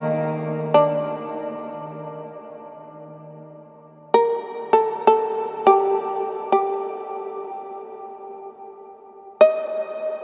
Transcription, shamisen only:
Already playing: D#4
0.74 D4
4.14 A#4
4.73 A4
5.07 A4
5.67 G4
6.52 G4
9.41 D#5

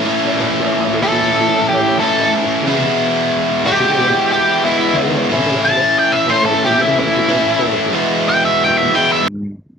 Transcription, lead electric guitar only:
1.03 A4
1.69 G4
2.00 A4
3.66 G4
4.32 G4
4.65 E4
5.65 A5
5.99 G5
6.12 E5
6.30 C5
6.46 A4
6.65 G4
6.81 E4
6.99 E4
8.29 G5
8.45 E5
8.64 G5
8.77 E5
8.95 G5
9.12 E5

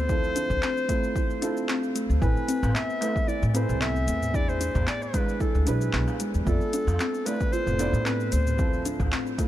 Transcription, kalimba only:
0.09 E4
0.36 D4
0.62 C4
0.89 A3
1.15 E4
1.42 D4
1.68 C4
1.95 A3
2.22 E4
2.48 C4
2.75 B3
3.01 A3
3.28 E4
3.54 C4
3.81 B3
4.07 A3
4.34 E4
4.61 D4
4.87 B3
5.14 G#3
5.40 E4
5.67 D4
5.93 B3
6.20 G#3
6.47 F4
6.74 D4
7.00 C4
7.27 A3
7.53 F4
7.79 D4
8.06 C4
8.33 A3
8.59 E4
8.86 D4
9.12 C4
9.38 A3

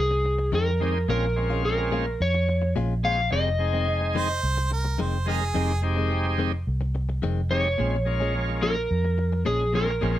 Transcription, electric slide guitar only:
0.00 G#4
0.55 A#4
1.10 A#4
1.65 A#4
2.22 C#5
3.05 F5
3.32 D#5
7.51 C#5
8.63 A#4
9.46 G#4
9.75 A#4

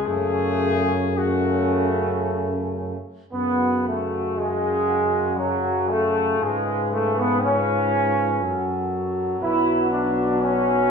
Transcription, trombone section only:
0.06 A3
1.18 A3
3.32 B3
3.86 A3
4.37 G#3
5.37 F#3
5.89 A3
6.41 G#3
6.92 A3
7.17 B3
7.42 C#4
9.42 E4
9.91 D4
10.41 C#4

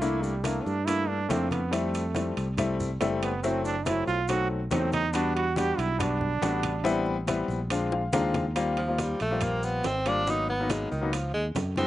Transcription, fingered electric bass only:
Already playing: C2
0.66 G2
1.31 F2
2.37 C2
3.01 F#1
4.07 B1
4.72 E2
5.78 B1
6.42 A1
7.48 A#1
8.13 D#2
9.21 A#1
9.85 G#1
10.92 C#2
11.35 D#2
11.56 F#2

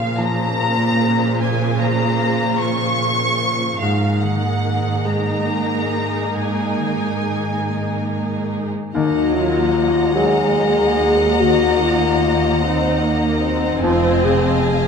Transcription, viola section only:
Already playing: C#3 A#3
3.80 A#3 D#4
8.96 F#3
10.16 G#3
11.41 A#3
12.64 C4
13.03 A#3
13.44 C4

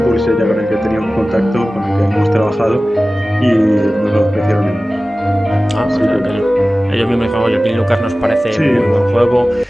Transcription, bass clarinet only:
Already playing: D#2
0.31 C2
0.72 D2
1.00 D#2
1.28 C2
1.83 G2
2.10 G#2
2.52 F2
2.95 G2
3.22 G#2
3.50 F2
4.07 G2
4.34 G#2
4.76 F2
5.18 G2
5.46 G#2
5.74 F2
6.57 G2
6.98 D#2
7.39 F2
7.67 G2
7.96 F2
8.52 F#2
8.79 G2
9.20 D#2

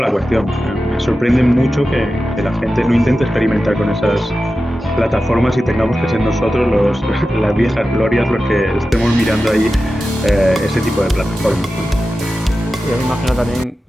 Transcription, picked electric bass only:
0.20 D1
0.47 D1
0.75 D1
1.29 D1
1.57 D2
1.84 F1
2.11 D1
2.38 A1
2.65 A1
2.93 G1
3.21 A1
3.48 A1
3.75 A1
4.02 A1
4.30 A1
4.56 E1
4.83 E1
5.11 E1
5.66 E1
5.92 E2
6.19 G#1
6.46 E1
6.73 C2
7.02 C2
7.29 A#1
7.56 C2
7.84 C2
8.12 C2
8.38 C2
8.65 E1
8.92 D1
9.19 D1
9.47 D1
9.74 D1
10.02 D1
10.28 D1
10.57 D1
11.10 A1
11.39 A1
11.66 A1
11.92 A1
12.21 A1
12.74 A1
13.28 E1
13.56 E1

